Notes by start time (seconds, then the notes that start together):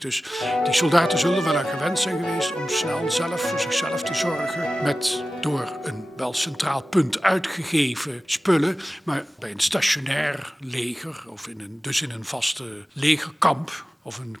0.31 A4
0.40 E2 B2 E3 B3 D4 G4 B4
0.61 A4
0.71 E3 B3 D4 G4 B4
1.00 E2 B2 E3 B3 D4 G4 D5
1.18 E3 B3 D4 G4 C#5
1.33 D5
1.48 E3 B3 D4 G4
1.62 F#3 A3 C#4 F#4 C#5
1.81 C#5
1.93 F#3 A3 C#4 F#4 B4
2.11 A4
2.22 F#3 A3 C#4 F#4 A4
2.39 A3 C#4 F#4 C#5
2.54 B4
2.69 A3 C#4 F#4 A4
2.82 A2 E3 B3 C#4 E4 B4
3.02 A4
3.12 E3 B3 C#4 E4 B4
3.42 A2 E3 B3 C#4 E4 C#5
3.59 B3 C#4 E4 B4
3.74 C#5
3.89 B3 C#4 E4
4.03 E3 G3 B3 F#4 E5
4.20 G3 B3 F#4
4.33 E3 G3 B3 F#4
4.63 E3 G3 B3 F#4
4.80 G3 B3 F#4
5.11 G3 B3 F#4
5.19 E3
5.26 G3
5.32 B3
5.37 F#4